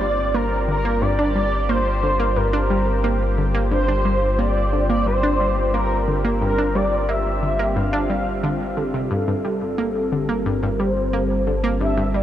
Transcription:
0.00 9.08 G1 medium
0.00 12.23 G3 medium
0.00 0.11 G3 medium
0.00 12.23 C4 medium
0.00 12.23 F4 medium
0.00 10.71 G4 medium
0.00 0.36 D5 loud
0.34 0.44 A#3 loud
0.34 0.67 A#4 loud
0.68 0.83 D3 medium
0.68 1.03 A#4 loud
0.85 1.00 A#3 loud
1.01 1.17 G2 loud
1.01 1.70 D5 loud
1.19 1.29 D4 loud
1.35 1.46 G3 medium
1.69 1.79 A#3 loud
1.69 2.38 C5 loud
2.03 2.18 D3 medium
2.20 2.35 A#3 loud
2.36 2.52 G2 loud
2.36 3.38 A#4 medium
2.53 2.63 D4 loud
2.70 2.80 G3 medium
3.04 3.14 A#3 loud
3.38 3.53 D3 medium
3.54 3.70 A#3 loud
3.71 3.87 G2 loud
3.71 4.40 C5 loud
3.88 3.98 D4 medium
4.05 4.15 G3 medium
4.39 4.49 A#3 loud
4.39 4.89 D5 medium
4.73 4.88 D3 medium
4.90 5.05 A#3 medium
4.90 5.05 D5 medium
5.06 5.22 G2 loud
5.06 5.70 C5 loud
5.23 5.33 D4 loud
5.40 5.50 G3 medium
5.74 5.84 A#3 loud
5.74 6.21 A#4 medium
6.08 6.23 D3 medium
6.25 6.40 A#3 loud
6.41 6.56 G2 loud
6.41 6.76 A#4 loud
6.58 6.68 D4 loud
6.75 6.85 G3 medium
6.75 7.10 D5 loud
7.09 7.19 A#3 loud
7.09 7.78 E5 loud
7.42 7.57 D3 medium
7.59 7.74 A#3 loud
7.76 7.91 G2 loud
7.76 8.77 F5 loud
7.93 8.03 D4 loud
8.10 8.25 G3 medium
8.43 8.54 D3 loud
8.77 8.83 D3 medium
8.94 9.09 C3 medium
9.11 12.23 G1 medium
9.11 9.26 G2 medium
9.11 10.47 A4 loud
9.28 9.34 G2 medium
9.45 9.55 G3 medium
9.78 9.88 A#3 loud
10.12 10.27 D3 medium
10.29 10.44 A#3 loud
10.46 10.61 G2 loud
10.46 10.81 A#4 loud
10.63 10.69 G2 loud
10.67 12.23 A5 medium
10.80 10.90 G3 medium
10.80 11.47 C5 loud
11.13 11.23 A#3 loud
11.47 11.62 D3 medium
11.64 11.79 A#3 loud
11.81 11.96 G2 medium
11.81 12.16 E5 loud
11.97 12.03 G2 medium
12.14 12.23 G3 medium
12.14 12.23 D5 loud

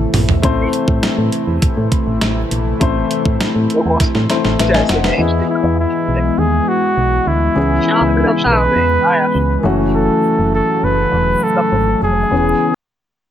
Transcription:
0.00 0.41 C3 medium
0.00 0.41 E3 medium
0.00 0.41 A3 medium
0.00 0.10 E4 medium
0.00 0.40 E4 medium
0.00 0.11 C5 medium
0.14 0.36 A#1 medium
0.14 mid tom medium
0.14 open hi-hat medium
0.29 floor tom medium
0.42 0.66 A1 loud
0.42 5.15 C3 medium
0.42 5.15 E3 medium
0.42 2.77 A3 medium
0.42 5.15 A3 medium
0.42 2.77 C4 medium
0.42 5.15 E4 medium
0.42 2.77 E4 medium
0.42 2.78 C5 medium
0.42 kick loud
0.42 closed hi-hat medium
0.73 closed hi-hat medium
0.88 0.99 A2 loud
0.88 kick loud
1.03 snare loud
1.03 closed hi-hat medium
1.18 1.29 A2 medium
1.32 closed hi-hat medium
1.47 1.59 E2 medium
1.62 1.68 A2 soft
1.62 kick medium
1.62 closed hi-hat medium
1.77 1.88 A2 medium
1.92 kick medium
1.92 closed hi-hat medium
2.07 2.18 A1 medium
2.21 2.44 A1 medium
2.21 snare medium
2.21 closed hi-hat medium
2.51 2.74 A#1 medium
2.51 closed hi-hat medium
2.80 3.03 A1 medium
2.80 4.26 A3 medium
2.80 4.27 C4 medium
2.80 4.27 E4 medium
2.80 4.27 C5 medium
2.80 kick loud
2.80 closed hi-hat medium
3.11 closed hi-hat medium
3.25 3.37 A2 loud
3.25 kick loud
3.41 snare loud
3.41 closed hi-hat medium
3.55 3.67 A2 medium
3.70 closed hi-hat medium
3.85 3.96 E2 medium
4.00 4.06 A2 soft
4.00 kick medium
4.00 snare soft
4.00 closed hi-hat medium
4.15 4.26 A2 medium
4.15 snare soft
4.29 5.19 A3 medium
4.29 5.19 C4 soft
4.29 5.19 E4 soft
4.29 4.60 C5 medium
4.29 snare medium
4.29 closed hi-hat medium
4.45 4.56 A1 medium
4.45 snare medium
4.59 4.82 A1 medium
4.59 4.74 B4 soft
4.59 4.74 E5 medium
4.59 snare medium
4.59 closed hi-hat medium
4.74 4.89 D#5 medium
4.74 4.88 G#5 medium
4.74 snare medium
4.89 5.11 F1 medium
4.89 5.04 C5 medium
4.89 5.03 F#5 medium
4.89 snare medium
4.89 closed hi-hat medium
5.04 5.32 B4 medium
5.04 5.32 E5 medium
5.04 snare medium
5.17 5.41 E2 medium
5.17 7.52 E3 medium
5.17 7.54 E3 medium
5.17 7.54 G#3 medium
5.17 7.52 B3 soft
5.17 7.54 B3 medium
5.17 5.47 E4 medium
5.17 7.53 G#4 medium
5.17 7.53 D#5 medium
5.50 5.77 E4 medium
5.63 5.86 E2 medium
5.80 6.40 E4 medium
6.08 6.30 B1 medium
6.38 6.60 D#2 medium
6.38 6.70 G#4 medium
6.68 7.29 F#4 medium
6.97 7.19 B1 medium
7.27 7.49 D2 medium
7.27 8.46 E4 medium
7.55 7.79 C#2 medium
7.55 12.74 C#3 medium
7.55 9.60 E3 medium
7.55 9.62 G#3 medium
7.55 9.60 B3 medium
7.55 9.62 B3 medium
7.55 9.61 C#4 soft
7.55 9.61 G#4 medium
8.01 8.23 C#2 medium
8.46 8.68 B1 medium
8.46 9.61 B4 medium
8.76 8.98 E2 medium
9.35 9.57 C#2 medium
9.63 10.09 F#1 medium
9.63 11.97 E3 medium
9.63 12.29 F#3 medium
9.63 11.98 A3 medium
9.63 12.29 A3 medium
9.63 11.98 C#4 medium
9.63 11.99 F#4 medium
9.95 10.50 A4 medium
10.39 10.61 F#1 medium
10.54 10.85 A4 medium
10.83 11.05 F#1 medium
10.83 11.45 B4 medium
11.13 11.35 E1 medium
11.43 12.02 A4 medium
11.72 11.95 G#1 medium
12.02 12.24 F1 medium
12.02 12.74 G#4 medium
12.31 12.54 E1 medium
12.31 12.74 E3 medium
12.31 12.74 G#3 medium
12.31 12.74 B3 medium
12.31 12.74 C#4 soft
12.31 12.74 G#4 medium

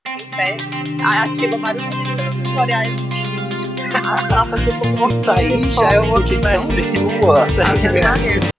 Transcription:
0.06 4.27 C3 medium
0.06 2.16 D#3 medium
0.06 4.27 G3 medium
0.06 0.13 C4 medium
0.06 2.16 D4 medium
0.06 2.16 G4 medium
0.06 closed hi-hat medium
0.19 closed hi-hat soft
0.32 0.42 C4 medium
0.32 closed hi-hat soft
0.46 0.50 G4 medium
0.46 closed hi-hat soft
0.59 0.63 G4 medium
0.59 closed hi-hat medium
0.72 0.79 C4 loud
0.72 closed hi-hat soft
0.85 closed hi-hat medium
0.99 1.09 C4 medium
0.99 closed hi-hat soft
1.12 1.22 C4 medium
1.12 closed hi-hat medium
1.25 1.29 C5 medium
1.25 closed hi-hat soft
1.39 1.49 C4 medium
1.39 closed hi-hat medium
1.52 closed hi-hat soft
1.65 1.69 G4 medium
1.65 closed hi-hat medium
1.78 1.85 C4 medium
1.78 closed hi-hat soft
1.92 1.99 C5 medium
1.92 closed hi-hat medium
2.05 2.12 C4 medium
2.05 closed hi-hat soft
2.18 4.28 G#3 medium
2.18 6.39 F4 medium
2.18 2.25 F4 medium
2.18 4.28 G4 medium
2.18 closed hi-hat medium
2.32 closed hi-hat soft
2.45 2.55 F4 medium
2.45 closed hi-hat soft
2.58 2.62 C5 medium
2.58 closed hi-hat soft
2.71 2.75 C5 medium
2.71 closed hi-hat medium
2.85 2.91 F4 loud
2.85 closed hi-hat soft
2.98 closed hi-hat medium
3.11 3.21 F4 medium
3.11 closed hi-hat soft
3.24 3.35 F4 medium
3.24 closed hi-hat loud
3.38 3.42 F5 medium
3.38 closed hi-hat soft
3.51 3.61 F4 medium
3.51 closed hi-hat medium
3.64 closed hi-hat soft
3.77 3.82 C5 medium
3.77 closed hi-hat medium
3.91 3.98 F4 loud
3.91 closed hi-hat soft
4.04 4.11 F5 medium
4.04 closed hi-hat medium
4.17 4.24 F4 medium
4.17 closed hi-hat soft
4.30 4.42 A#1 loud
4.30 6.41 D#3 medium
4.30 6.41 F3 medium
4.30 4.37 A#3 medium
4.30 8.51 A#3 medium
4.30 8.51 A#4 medium
4.30 kick loud
4.30 closed hi-hat medium
4.44 closed hi-hat soft
4.57 4.69 A#1 medium
4.57 4.67 A#3 medium
4.57 closed hi-hat soft
4.70 4.74 F4 medium
4.70 closed hi-hat soft
4.83 4.95 A#2 medium
4.83 4.88 F4 medium
4.83 closed hi-hat medium
4.97 5.03 A#3 medium
4.97 closed hi-hat soft
5.10 5.22 A#2 medium
5.10 closed hi-hat medium
5.23 5.33 A#3 medium
5.23 closed hi-hat soft
5.37 5.60 A#1 medium
5.37 5.47 A#3 medium
5.37 kick loud
5.37 closed hi-hat medium
5.50 5.54 A#4 medium
5.50 closed hi-hat soft
5.63 5.86 A#2 medium
5.63 5.74 A#3 medium
5.63 kick loud
5.63 closed hi-hat medium
5.77 closed hi-hat soft
5.90 6.13 A#1 medium
5.90 5.94 F4 medium
5.90 closed hi-hat medium
6.03 6.10 A#3 loud
6.03 closed hi-hat soft
6.16 6.39 A#1 medium
6.16 6.23 A#4 medium
6.16 closed hi-hat medium
6.30 6.37 A#3 medium
6.30 closed hi-hat soft
6.43 6.54 G1 loud
6.43 8.51 D3 medium
6.43 6.50 G3 medium
6.43 8.51 G3 medium
6.43 8.51 G4 medium
6.43 kick loud
6.43 closed hi-hat medium
6.56 closed hi-hat soft
6.69 6.81 G1 medium
6.69 6.80 G3 medium
6.69 closed hi-hat soft
6.83 6.87 D4 medium
6.83 closed hi-hat soft
6.96 7.08 G2 medium
6.96 7.00 D4 medium
6.96 closed hi-hat medium
7.09 7.16 G3 loud
7.09 closed hi-hat soft
7.22 7.34 G2 medium
7.22 closed hi-hat medium
7.36 7.46 G3 medium
7.36 closed hi-hat soft
7.49 7.72 G1 medium
7.49 7.59 G3 medium
7.49 kick loud
7.49 closed hi-hat medium
7.62 7.67 G4 medium
7.62 closed hi-hat soft
7.75 7.99 G2 medium
7.75 7.86 G3 medium
7.75 kick loud
7.75 closed hi-hat medium
7.89 closed hi-hat soft
8.02 8.25 G1 medium
8.02 8.06 D4 medium
8.02 snare medium
8.02 closed hi-hat medium
8.16 8.22 G3 loud
8.16 snare medium
8.16 closed hi-hat soft
8.29 8.51 G2 loud
8.29 8.36 G4 medium
8.29 kick medium
8.29 closed hi-hat medium
8.42 8.49 G3 medium
8.42 snare medium
8.42 closed hi-hat soft

